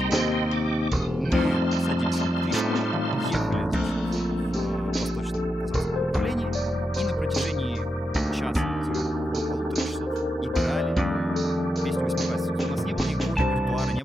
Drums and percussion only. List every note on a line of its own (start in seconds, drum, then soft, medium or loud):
0.11 snare loud
0.11 ride bell medium
0.11 tambourine medium
0.51 ride bell soft
0.91 kick medium
0.91 ride bell soft
0.91 tambourine medium
1.32 kick loud
1.32 ride bell medium
1.71 ride bell soft
1.71 tambourine medium
2.12 snare soft
2.12 ride bell soft
2.12 tambourine medium
2.52 snare medium
2.52 tambourine medium
2.75 snare medium
2.93 high tom medium
3.13 mid tom medium
3.32 mid tom medium
3.32 tambourine medium
3.52 floor tom loud
3.73 kick medium
3.73 crash medium
4.12 snare soft
4.12 closed hi-hat soft
4.12 tambourine soft
4.54 closed hi-hat medium
4.54 tambourine medium
4.93 snare medium
4.93 closed hi-hat medium
4.93 tambourine medium
5.34 closed hi-hat soft
5.74 kick medium
5.74 closed hi-hat medium
5.74 tambourine soft
6.14 kick medium
6.14 closed hi-hat medium
6.53 closed hi-hat soft
6.53 tambourine medium
6.94 snare soft
6.94 closed hi-hat medium
6.94 tambourine medium
7.34 snare medium
7.34 closed hi-hat medium
7.34 tambourine medium
7.75 closed hi-hat medium
8.14 kick medium
8.14 closed hi-hat medium
8.14 tambourine soft
8.55 kick medium
8.55 closed hi-hat medium
8.94 closed hi-hat medium
8.94 tambourine medium
9.35 closed hi-hat medium
9.35 tambourine medium
9.75 snare medium
9.75 closed hi-hat medium
9.75 tambourine medium
10.16 closed hi-hat soft
10.55 kick medium
10.55 closed hi-hat medium
10.55 tambourine medium
10.96 kick loud
10.96 closed hi-hat medium
11.36 closed hi-hat soft
11.36 tambourine medium
11.76 closed hi-hat medium
11.76 tambourine medium
12.17 snare medium
12.17 tambourine medium
12.59 snare medium
12.78 mid tom medium
12.98 snare medium
12.98 tambourine medium
13.20 snare medium
13.38 kick medium
13.38 closed hi-hat medium
13.78 snare soft
13.78 closed hi-hat soft
13.78 tambourine soft